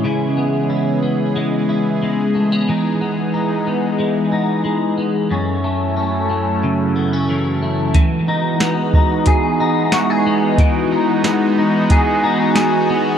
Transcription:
<<
  \new Staff \with { instrumentName = "Analog synth pad" } { \time 4/4 \key e \major \tempo 4 = 91 << { gis'1~ | gis'1 | a'1 | fis'1~ |
fis'1 | } \\ { <e gis b cis'>1 | <e gis b dis'>1 | <fis a cis' e'>1 | <e gis b dis'>1~ |
<e gis b dis'>1 | } >> }
  \new Staff \with { instrumentName = "Clean electric guitar" } { \time 4/4 \key e \major <cis e'>8 b8 e'8 b8 gis8 e'8 gis8 a16 b16 | <e dis'>8 b8 dis'8 b8 gis8 dis'8 gis8 b8 | <fis, cis'>8 a8 cis'8 a8 cis8 b16 cis'16 e8 a8 | e8 dis'8 b8 dis'8 gis'8 dis'8 fis'16 gis'16 b8 |
e8 dis'8 b8 dis'8 gis'8 dis'8 gis'8 b8 | }
  \new DrumStaff \with { instrumentName = "Drums" } \drummode { \time 4/4 r4 r4 r4 r4 | r4 r4 r4 r4 | r4 r4 r4 r4 | <hh bd>4 <hh sn tamb>8 bd8 <hh bd>4 <hh sn tamb>4 |
<hh bd>4 <hh sn tamb>4 <hh bd>4 <hh sn tamb>4 | }
>>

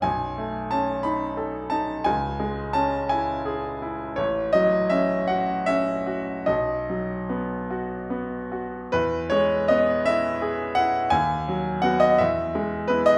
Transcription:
\new Staff \with { instrumentName = "Grand piano" } { \time 6/8 \key e \major \tempo 4. = 56 << { gis''4 a''8 b''4 a''8 | gis''4 a''8 gis''8 r4 | cis''8 dis''8 e''8 fis''8 e''4 | dis''4. r4. |
b'8 cis''8 dis''8 e''4 fis''8 | gis''4 fis''16 dis''16 e''4 b'16 dis''16 | } \\ { b,,8 a8 cis'8 dis'8 a'8 dis'8 | cis,8 gis8 cis'8 e'8 gis'8 e'8 | a,,8 fis8 cis'8 fis'8 cis'8 fis'8 | b,,8 fis8 b8 fis'8 b8 fis'8 |
e,8 gis8 b8 e'8 gis'8 e'8 | dis,8 fis8 <b fis'>8 e,8 gis8 <b e'>8 | } >> }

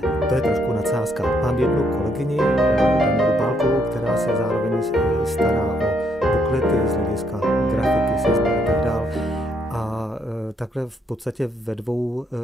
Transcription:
<<
  \new Staff \with { instrumentName = "Grand piano" } { \time 3/4 \key ees \major \tempo 4 = 144 <g' bes'>8 <bes' d''>8 <bes' f''>4 <bes' ees''>4 | <aes' c''>4 <f' bes'>4. r8 | <g' c''>8 <c'' ees''>8 <ees'' g''>8 <d'' f''>8 <c'' ees''>8 <aes' c''>8 | <bes' d''>4 <c'' ees''>8 <bes' d''>8 <aes' c''>8 <f' aes'>8 |
<g' bes'>4 <bes' f''>4 <bes' ees''>4 | <aes' c''>4 <f' bes'>4. r8 | <g' c''>4 <ees'' g''>4 <bes' d''>8 <d'' f''>8 | <bes' ees''>2 r4 | }
  \new Staff \with { instrumentName = "Grand piano" } { \clef bass \time 3/4 \key ees \major ees,4 <g bes ees'>2 | ees,4 <f aes d'>2 | c,4 <ees g c'>2 | bes,,4 <f bes f'>2 |
ees,4 <g bes ees'>2 | ees,4 <f aes d'>2 | c,4 <g ees'>4 <bes,, aes bes f'>4 | ees,4 <g bes ees'>2 | }
>>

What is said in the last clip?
To je trošku nadsázka. Mám jednu kolegyni, eh, Danielu Bálkovou, která se zároveň eh, stará o buklety z hlediska grafiky, sazby a tak dál. A eh, takhle v podstatě ve dvou